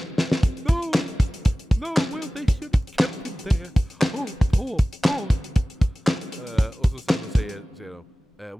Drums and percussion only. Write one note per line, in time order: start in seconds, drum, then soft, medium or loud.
0.18 snare medium
0.32 snare medium
0.43 kick medium
0.43 closed hi-hat medium
0.57 closed hi-hat soft
0.68 kick medium
0.68 closed hi-hat medium
0.82 closed hi-hat medium
0.94 snare loud
0.94 clap loud
1.08 closed hi-hat soft
1.20 kick medium
1.20 closed hi-hat medium
1.34 closed hi-hat medium
1.45 kick loud
1.45 closed hi-hat medium
1.59 closed hi-hat soft
1.71 kick medium
1.71 closed hi-hat medium
1.85 closed hi-hat soft
1.96 snare loud
1.96 clap medium
2.11 closed hi-hat soft
2.22 closed hi-hat medium
2.37 closed hi-hat medium
2.48 kick medium
2.48 closed hi-hat medium
2.62 closed hi-hat soft
2.73 kick medium
2.73 closed hi-hat medium
2.87 closed hi-hat soft
2.99 snare loud
2.99 clap medium
3.13 closed hi-hat soft
3.25 closed hi-hat medium
3.39 closed hi-hat medium
3.50 kick loud
3.50 closed hi-hat medium
3.65 closed hi-hat soft
3.76 kick medium
3.76 closed hi-hat medium
3.90 closed hi-hat soft
4.01 snare loud
4.01 clap loud
4.16 closed hi-hat soft
4.27 closed hi-hat medium
4.41 kick medium
4.41 closed hi-hat medium
4.53 kick medium
4.53 closed hi-hat medium
4.67 closed hi-hat soft
4.79 kick medium
4.79 closed hi-hat medium
4.93 closed hi-hat medium
5.04 snare loud
5.04 clap medium
5.18 closed hi-hat soft
5.30 kick medium
5.30 closed hi-hat medium
5.44 closed hi-hat medium
5.56 kick loud
5.56 closed hi-hat medium
5.70 closed hi-hat soft
5.81 kick medium
5.81 closed hi-hat medium
5.95 closed hi-hat soft
6.07 snare loud
6.07 clap medium
6.21 closed hi-hat soft
6.32 closed hi-hat medium
6.47 closed hi-hat medium
6.58 kick medium
6.58 closed hi-hat medium
6.72 closed hi-hat soft
6.84 kick medium
6.84 closed hi-hat medium
6.98 closed hi-hat medium
7.09 snare loud
7.09 clap medium
7.23 closed hi-hat soft
7.35 kick medium
7.35 closed hi-hat medium
7.49 closed hi-hat medium